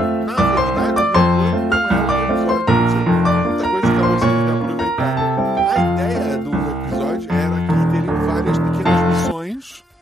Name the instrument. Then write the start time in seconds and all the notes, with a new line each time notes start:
grand piano
Already playing: E5 E6
0.00 A3 C4 F4
0.38 C2 D5 D6
0.57 C5 C6
0.77 A3 C4 F4
0.96 D5 D6
1.14 F2 C5 C6
1.53 A3 C4 F4
1.72 F5 F6
1.90 C2
2.09 D5 D6
2.29 A3 C4 F4
2.49 C5 C6
2.67 A#1 A#2 A#4 A#5
3.06 F1 F2
3.25 D5 D6
3.45 A#3 D4 F4
3.63 A#4 A#5
3.83 A#1 A#2
4.03 C5 C6
4.22 A#2 C#5 C#6
4.60 A#3 C#4 F4
4.79 A#4 A#5
4.98 C3
5.17 A4 A5
5.37 G3 C4 E4
5.57 G4 G5
5.76 F2 F4 F5
6.15 A3 C4 F4
6.53 C2
6.91 A3 C4 F4
7.30 F2
7.69 E1 E2
8.08 D1 D2
8.46 E1 E2
8.85 F1 F2 A4 F5 A5
9.24 A3 C4 F4